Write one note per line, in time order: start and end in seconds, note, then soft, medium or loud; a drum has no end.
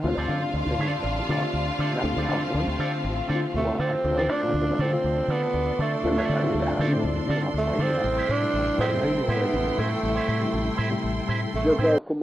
0.03 0.12 D2 medium
0.03 4.00 C3 medium
0.03 0.75 D3 medium
0.03 4.01 F3 medium
0.03 0.75 A3 medium
0.03 4.01 A3 medium
0.03 0.75 C4 medium
0.03 2.03 D4 medium
0.03 4.00 F4 medium
0.03 0.75 F4 medium
0.03 4.00 F5 medium
0.03 muted clean electric guitar stroke soft
0.17 0.24 D2 medium
0.17 0.28 C4 medium
0.17 0.29 F4 medium
0.17 0.29 A4 medium
0.17 0.30 D5 medium
0.29 0.45 D3 medium
0.29 0.43 C4 medium
0.29 0.43 F4 medium
0.29 0.43 A4 medium
0.29 0.42 D5 medium
0.43 muted clean electric guitar stroke soft
0.54 0.62 D2 medium
0.54 muted clean electric guitar stroke soft
0.67 0.74 D2 medium
0.67 muted clean electric guitar stroke soft
0.79 0.95 D3 medium
0.79 0.99 C4 medium
0.79 0.93 F4 medium
0.79 0.92 A4 medium
0.79 0.92 D5 medium
0.93 muted clean electric guitar stroke soft
1.04 1.20 A1 medium
1.04 muted clean electric guitar stroke soft
1.18 muted clean electric guitar stroke soft
1.29 1.82 D3 medium
1.29 1.45 D3 loud
1.29 1.82 A3 medium
1.29 1.47 C4 medium
1.29 1.83 C4 medium
1.29 1.44 F4 medium
1.29 1.83 F4 medium
1.29 1.43 A4 medium
1.29 1.42 D5 medium
1.43 muted clean electric guitar stroke soft
1.53 1.69 D2 medium
1.68 muted clean electric guitar stroke medium
1.79 1.95 D3 medium
1.79 1.96 C4 medium
1.79 1.93 F4 medium
1.79 1.93 A4 medium
1.79 1.92 D5 medium
1.93 muted clean electric guitar stroke soft
2.03 2.12 D2 loud
2.03 2.75 D3 medium
2.03 2.75 A3 medium
2.03 4.02 C4 medium
2.03 2.75 C4 medium
2.03 2.75 D4 medium
2.03 muted clean electric guitar stroke soft
2.17 2.24 D2 medium
2.17 2.28 C4 medium
2.17 2.28 F4 medium
2.17 2.29 A4 medium
2.17 2.29 D5 medium
2.29 2.45 D3 loud
2.29 2.43 C4 medium
2.29 2.42 F4 medium
2.29 2.41 A4 medium
2.29 2.41 D5 medium
2.42 muted clean electric guitar stroke medium
2.54 2.63 D2 medium
2.54 muted clean electric guitar stroke soft
2.68 2.75 D2 loud
2.68 muted clean electric guitar stroke soft
2.79 3.06 D3 medium
2.79 2.96 C4 medium
2.79 2.92 F4 medium
2.79 2.92 A4 medium
2.79 2.92 D5 loud
2.93 muted clean electric guitar stroke soft
3.04 3.20 A1 medium
3.04 muted clean electric guitar stroke soft
3.17 muted clean electric guitar stroke soft
3.28 3.82 D3 medium
3.28 3.45 D3 loud
3.28 3.82 A3 medium
3.28 3.46 C4 medium
3.28 3.82 C4 medium
3.28 3.36 E4 medium
3.28 3.42 F4 medium
3.28 3.41 A4 medium
3.28 3.40 D5 medium
3.35 3.86 F4 medium
3.42 muted clean electric guitar stroke soft
3.54 3.70 D2 medium
3.54 3.81 A3 medium
3.66 muted clean electric guitar stroke soft
3.79 3.95 D3 medium
3.79 3.96 C4 medium
3.79 4.33 C4 loud
3.79 3.93 F4 medium
3.79 3.92 A4 medium
3.79 3.91 D5 medium
3.93 muted clean electric guitar stroke medium
4.03 4.29 D2 medium
4.03 4.31 D3 medium
4.03 4.31 A3 medium
4.03 4.31 C4 medium
4.03 8.00 D4 medium
4.03 4.31 F4 medium
4.03 11.98 A4 medium
4.03 7.99 D5 medium
4.03 11.98 C6 medium
4.03 muted clean electric guitar stroke soft
4.16 4.27 C4 medium
4.16 4.27 F4 medium
4.16 4.28 A4 medium
4.16 4.29 D5 medium
4.28 4.45 D3 loud
4.28 4.43 C4 medium
4.28 4.83 D4 loud
4.28 4.41 F4 medium
4.28 4.41 A4 medium
4.28 4.40 D5 medium
4.42 4.77 D3 medium
4.42 4.77 A3 medium
4.42 4.77 C4 medium
4.42 4.78 F4 medium
4.42 muted clean electric guitar stroke soft
4.53 4.70 D2 medium
4.53 muted clean electric guitar stroke soft
4.67 muted clean electric guitar stroke soft
4.79 4.95 D3 medium
4.79 4.96 C4 medium
4.79 5.33 C4 medium
4.79 4.93 F4 medium
4.79 4.92 A4 medium
4.79 4.92 D5 medium
4.92 5.63 C3 medium
4.92 5.63 D3 medium
4.92 5.63 A3 medium
4.92 5.63 F4 medium
4.92 muted clean electric guitar stroke soft
5.04 5.20 D2 medium
5.04 muted clean electric guitar stroke soft
5.18 muted clean electric guitar stroke soft
5.28 5.44 D3 loud
5.28 5.80 B3 loud
5.28 5.47 C4 medium
5.28 5.42 F4 medium
5.28 5.42 A4 medium
5.28 5.41 D5 medium
5.42 muted clean electric guitar stroke soft
5.54 5.70 D2 medium
5.67 muted clean electric guitar stroke medium
5.79 5.95 D3 loud
5.79 7.26 A3 medium
5.79 5.96 C4 medium
5.79 5.92 F4 medium
5.79 5.92 A4 medium
5.79 5.91 D5 medium
5.92 muted clean electric guitar stroke soft
6.04 6.19 D2 loud
6.04 6.30 D3 medium
6.04 6.31 A3 medium
6.04 6.31 C4 medium
6.04 6.31 F4 medium
6.04 muted clean electric guitar stroke soft
6.17 6.27 C4 medium
6.17 6.28 F4 medium
6.17 6.28 A4 medium
6.17 6.29 D5 medium
6.28 6.45 D3 medium
6.28 6.43 C4 medium
6.28 6.42 F4 medium
6.28 6.42 A4 medium
6.28 6.41 D5 medium
6.41 6.76 D3 medium
6.41 6.77 A3 medium
6.41 6.77 C4 medium
6.41 6.48 E4 medium
6.41 muted clean electric guitar stroke soft
6.49 6.80 F4 medium
6.54 6.70 D2 medium
6.54 muted clean electric guitar stroke soft
6.67 muted clean electric guitar stroke soft
6.79 6.95 D3 medium
6.79 6.97 C4 loud
6.79 6.92 F4 loud
6.79 6.92 A4 medium
6.79 6.91 D5 medium
6.92 7.62 D3 medium
6.92 7.63 A3 medium
6.92 7.63 C4 medium
6.92 6.98 D#4 medium
6.92 muted clean electric guitar stroke soft
7.00 7.66 E4 loud
7.04 7.19 D2 loud
7.04 muted clean electric guitar stroke soft
7.17 muted clean electric guitar stroke soft
7.29 7.45 D3 medium
7.29 7.46 C4 medium
7.29 7.42 F4 medium
7.29 7.42 A4 medium
7.29 7.41 D5 medium
7.43 muted clean electric guitar stroke soft
7.54 7.70 D2 medium
7.54 muted clean electric guitar stroke soft
7.58 7.84 A3 medium
7.68 muted clean electric guitar stroke soft
7.78 7.94 D3 medium
7.78 7.92 C4 medium
7.78 8.33 C4 loud
7.78 7.93 F4 medium
7.78 7.92 A4 medium
7.78 7.91 D5 medium
7.92 8.03 C4 soft
7.92 8.04 F4 soft
7.92 8.05 A4 medium
7.92 8.05 D5 medium
8.03 8.20 A1 loud
8.03 8.30 C3 medium
8.03 8.30 G3 medium
8.03 8.30 A3 medium
8.03 11.98 E4 medium
8.03 8.31 E4 medium
8.03 11.98 G5 medium
8.03 muted clean electric guitar stroke soft
8.17 8.28 C4 medium
8.17 8.28 E4 medium
8.17 8.29 G4 medium
8.17 8.29 C5 medium
8.29 8.45 A2 medium
8.29 8.43 C4 soft
8.29 8.79 D4 loud
8.29 8.43 E4 medium
8.29 8.43 G4 medium
8.29 8.42 C5 medium
8.41 8.76 C3 medium
8.41 8.76 G3 medium
8.41 8.77 A3 medium
8.41 8.77 E4 medium
8.41 muted clean electric guitar stroke soft
8.54 8.69 A1 loud
8.54 muted clean electric guitar stroke soft
8.67 muted clean electric guitar stroke soft
8.79 9.03 A2 loud
8.79 8.96 C4 medium
8.79 9.31 C4 loud
8.79 8.93 E4 medium
8.79 8.92 G4 loud
8.79 8.92 C5 loud
8.91 9.62 C3 medium
8.91 9.62 G3 medium
8.91 9.62 A3 medium
8.91 9.62 E4 medium
8.91 muted clean electric guitar stroke soft
9.03 9.19 A1 medium
9.03 muted clean electric guitar stroke soft
9.17 muted clean electric guitar stroke medium
9.28 9.44 A2 loud
9.28 9.81 B3 medium
9.28 9.45 C4 medium
9.28 9.41 E4 medium
9.28 9.41 G4 medium
9.28 9.40 C5 medium
9.42 muted clean electric guitar stroke soft
9.54 9.69 A1 medium
9.66 muted clean electric guitar stroke soft
9.77 9.94 A2 medium
9.77 11.29 A3 medium
9.77 9.95 C4 medium
9.77 9.91 E4 medium
9.77 9.90 G4 medium
9.77 9.89 C5 medium
9.91 muted clean electric guitar stroke soft
10.02 10.19 A1 loud
10.02 10.29 C3 medium
10.02 10.30 G3 medium
10.02 10.30 A3 medium
10.02 10.30 E4 medium
10.02 muted clean electric guitar stroke soft
10.16 10.26 C4 medium
10.16 10.27 E4 medium
10.16 10.27 G4 medium
10.16 10.28 C5 medium
10.27 10.44 A2 medium
10.27 10.42 C4 medium
10.27 10.41 E4 medium
10.27 10.41 G4 medium
10.27 10.40 C5 medium
10.40 10.75 C3 medium
10.40 10.76 G3 medium
10.40 10.76 A3 medium
10.40 10.76 E4 medium
10.40 muted clean electric guitar stroke medium
10.52 10.69 A1 medium
10.52 muted clean electric guitar stroke soft
10.65 muted clean electric guitar stroke soft
10.76 10.94 A2 loud
10.76 10.95 C4 medium
10.76 10.90 E4 medium
10.76 10.90 G4 medium
10.76 10.89 C5 loud
10.90 11.61 C3 medium
10.90 11.62 G3 medium
10.90 11.62 A3 medium
10.90 11.62 E4 medium
10.90 muted clean electric guitar stroke soft
11.02 11.19 A1 medium
11.02 muted clean electric guitar stroke soft
11.15 muted clean electric guitar stroke soft
11.27 11.44 A2 medium
11.27 11.45 C4 medium
11.27 11.41 E4 medium
11.27 11.40 G4 medium
11.27 11.40 C5 medium
11.41 muted clean electric guitar stroke soft
11.54 11.69 A1 medium
11.54 11.81 A3 medium
11.66 muted clean electric guitar stroke soft
11.77 11.94 A2 medium
11.77 11.95 C4 medium
11.77 11.98 C4 loud
11.77 11.92 E4 medium
11.77 11.91 G4 medium
11.77 11.91 C5 medium
11.92 muted clean electric guitar stroke soft